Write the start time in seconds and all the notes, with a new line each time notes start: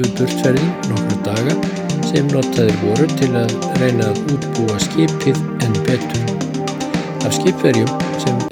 0.04 F3 G3 A#3 D4 G4, kick, closed hi-hat
0.17 G3, closed hi-hat
0.30 D4, closed hi-hat
0.44 G3, closed hi-hat
0.57 F3, kick, snare, closed hi-hat
0.70 G4
0.83 G3, closed hi-hat
0.97 F3, closed hi-hat
1.10 G3, kick, closed hi-hat
1.23 D4
1.36 D4, closed hi-hat
1.50 G3, closed hi-hat
1.63 G3, kick, snare, closed hi-hat
1.76 G4, closed hi-hat
1.90 D3, closed hi-hat
2.03 A#3, closed hi-hat
2.16 F3 G3 C4, kick, closed hi-hat
2.29 F3, closed hi-hat
2.43 C4, closed hi-hat
2.56 F3, closed hi-hat
2.69 D#3, kick, snare, closed hi-hat
2.83 F4
2.96 F3, closed hi-hat
3.09 D#3, closed hi-hat
3.22 F3, kick, closed hi-hat
3.36 C4
3.49 C4, closed hi-hat
3.62 F3, closed hi-hat
3.75 F3, kick, snare, closed hi-hat
3.89 F4, closed hi-hat
4.02 C3, closed hi-hat
4.15 A3, closed hi-hat
4.29 D#3 A#3, kick, closed hi-hat
4.42 D#3, closed hi-hat
4.55 A#3, closed hi-hat
4.68 D#3, closed hi-hat
4.82 D3, kick, snare, closed hi-hat
4.95 D#4
5.08 D#3, closed hi-hat
5.21 D3, closed hi-hat
5.35 D#3, kick, closed hi-hat
5.48 A#3
5.61 A#3, closed hi-hat
5.75 D#3, closed hi-hat
5.88 D#3, kick, snare, closed hi-hat
6.01 D#4, closed hi-hat
6.14 A#2, closed hi-hat
6.28 G3, closed hi-hat
6.41 C4 D4, kick, closed hi-hat
6.54 C4, closed hi-hat
6.67 G4, closed hi-hat
6.81 C4, closed hi-hat
6.94 A#3, kick, snare, closed hi-hat
7.07 C5
7.21 C4, closed hi-hat
7.34 A#3, closed hi-hat
7.47 C4, kick, closed hi-hat
7.60 G4
7.74 G4, closed hi-hat
7.87 C4, closed hi-hat
8.00 C4, kick, snare, closed hi-hat
8.13 C5, closed hi-hat
8.27 G3, closed hi-hat
8.40 D#4, closed hi-hat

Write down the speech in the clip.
burtferðin nokkra daga sem notaðir voru til að reyna að útbúa skipið en betur. Af skipverjum sem